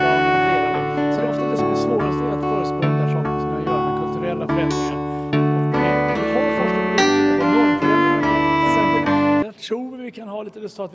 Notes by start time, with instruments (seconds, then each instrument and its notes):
Already playing: fm bass D2, steel-string acoustic guitar D3 A3 D4, cello F#4
0.12 steel-string acoustic guitar D4
0.33 steel-string acoustic guitar A2 D4
0.74 fm bass A1, steel-string acoustic guitar D3
0.97 steel-string acoustic guitar D4
1.18 steel-string acoustic guitar A3 D4
1.38 steel-string acoustic guitar F#4
1.58 steel-string acoustic guitar A2 F#4
1.99 fm bass D2, steel-string acoustic guitar D3 F#4
2.43 steel-string acoustic guitar F#4
2.82 fm bass D3, steel-string acoustic guitar A3 F#4
3.25 fm bass D2, steel-string acoustic guitar F#4
3.66 steel-string acoustic guitar A2 F#4
4.49 fm bass D2, steel-string acoustic guitar D3 E4
4.71 steel-string acoustic guitar F#4
4.92 steel-string acoustic guitar F#4
5.33 fm bass D3, steel-string acoustic guitar A3 F#4
5.73 fm bass D2, steel-string acoustic guitar D3, cello B3, resonator guitar played with a steel bar D4
6.08 cello B3, resonator guitar played with a steel bar D4
6.14 steel-string acoustic guitar E3, cello A3, resonator guitar played with a steel bar D4
6.57 steel-string acoustic guitar F#3
6.98 fm bass G1, steel-string acoustic guitar G2 B3, cello D4, resonator guitar played with a steel bar G4
7.40 cello D4, steel-string acoustic guitar D4, resonator guitar played with a steel bar F4
7.82 steel-string acoustic guitar D3 B3, cello F4, resonator guitar played with a steel bar A4
8.23 fm bass D2, steel-string acoustic guitar D4, cello E4, resonator guitar played with a steel bar G4
8.66 steel-string acoustic guitar G2 B3
9.06 fm bass G2, cello D4, steel-string acoustic guitar D4, resonator guitar played with a steel bar F4